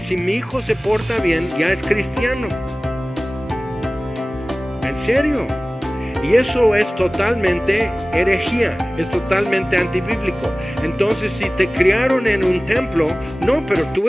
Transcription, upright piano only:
0.00 1.20 F3 soft
0.00 1.19 A#3 soft
0.00 1.19 D4 medium
0.00 0.47 D5 medium
1.18 2.13 G2 medium
1.18 1.41 C4 loud
1.18 1.42 G4 medium
1.18 1.41 E5 loud
1.51 1.74 C4 medium
1.51 1.74 G4 medium
1.51 1.75 E5 medium
1.84 2.07 C4 medium
1.84 2.08 G4 medium
1.84 2.08 E5 medium
2.16 2.40 C4 loud
2.16 2.40 G4 loud
2.16 2.40 C5 loud
2.50 2.74 C4 medium
2.50 2.73 G4 medium
2.50 2.74 E5 medium
2.83 3.07 C4 medium
2.83 3.07 G4 medium
2.83 3.07 E5 medium
3.17 3.40 C4 medium
3.17 3.40 G4 medium
3.17 3.40 E5 medium
3.50 3.74 C4 loud
3.50 3.73 G4 loud
3.50 3.73 A4 loud
3.83 4.78 G2 medium
3.83 4.06 C4 loud
3.83 4.06 G4 loud
3.83 4.07 E5 loud
4.17 4.40 C4 medium
4.17 4.40 G4 medium
4.17 4.40 E5 medium
4.49 4.72 C4 medium
4.49 4.73 G4 medium
4.49 4.72 D5 medium
4.82 5.06 C4 loud
4.82 5.06 G4 loud
4.82 5.06 E5 loud
5.16 5.39 C4 medium
5.16 5.39 G4 medium
5.16 5.39 E5 loud
5.49 5.72 C4 medium
5.49 5.72 G4 medium
5.49 5.72 E5 loud
5.83 6.06 C4 medium
5.83 6.06 G4 medium
5.83 6.06 A4 medium
6.16 6.38 C4 loud
6.16 6.39 G4 loud
6.16 6.39 A#4 loud
6.48 7.43 C3 medium
6.48 6.71 C4 loud
6.48 6.71 A4 loud
6.48 6.71 F5 loud
6.81 7.04 C4 medium
6.81 7.04 A4 medium
6.81 7.05 D5 medium
7.14 7.37 C4 medium
7.14 7.37 A4 medium
7.14 7.37 F5 medium
7.47 7.70 C4 loud
7.47 7.70 A4 loud
7.47 7.70 D5 loud
7.79 8.03 C4 medium
7.79 8.03 A4 medium
7.79 8.03 F5 medium
8.12 8.36 C4 medium
8.12 8.36 A4 medium
8.12 8.36 F5 loud
8.46 8.69 C4 medium
8.46 8.70 A4 medium
8.46 8.70 F5 medium
8.80 9.03 C4 loud
8.80 9.03 A4 loud
8.80 9.03 G5 loud
9.13 10.08 A#2 medium
9.13 10.08 F3 medium
9.13 9.36 C4 loud
9.13 9.36 A#4 loud
9.13 9.36 D5 loud
9.45 9.69 C4 medium
9.45 9.69 A#4 medium
9.45 9.69 F5 medium
9.77 10.01 C4 medium
9.77 10.02 A#4 medium
9.77 10.02 C5 medium
10.11 10.35 C4 loud
10.11 10.35 A#4 loud
10.11 10.35 D5 loud
10.44 10.68 C4 medium
10.44 10.68 A#4 medium
10.44 10.68 D5 medium
10.77 11.01 C4 medium
10.77 11.01 A#4 medium
10.77 11.01 D5 medium
11.09 11.34 C4 medium
11.09 11.34 A#4 medium
11.09 11.34 D5 medium
11.43 11.67 C4 loud
11.43 11.67 A#4 medium
11.43 11.67 D5 loud
11.76 12.72 C3 medium
11.76 12.72 G3 medium
11.76 12.00 C4 loud
11.76 12.00 G4 medium
11.76 12.00 E5 loud
12.09 12.33 C4 medium
12.09 12.33 G4 medium
12.09 12.33 A#4 loud
12.43 12.67 C4 medium
12.43 12.67 G4 medium
12.43 12.67 E5 medium
12.75 12.99 C4 loud
12.75 12.99 G4 loud
12.75 13.00 E5 loud
13.08 13.32 C4 medium
13.08 13.32 G4 medium
13.08 13.32 E5 medium
13.41 13.66 C4 medium
13.41 13.66 G4 medium
13.41 13.66 G5 medium
13.75 13.97 C4 medium
13.75 13.97 G4 medium
13.75 13.97 E5 medium

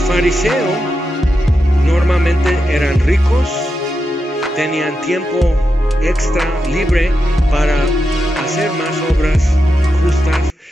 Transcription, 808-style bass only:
0.00 0.46 D#1 loud
1.23 1.47 D#1 loud
1.48 2.92 C#2 loud
2.96 3.43 C#2 loud
5.42 6.85 D#1 loud
6.89 7.36 D#1 loud
7.38 8.33 D#1 loud
9.10 9.34 D#1 loud
9.35 10.50 C#2 loud

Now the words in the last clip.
fariseo normalmente eran ricos, tenían tiempo extra, libre, para hacer más obras justas,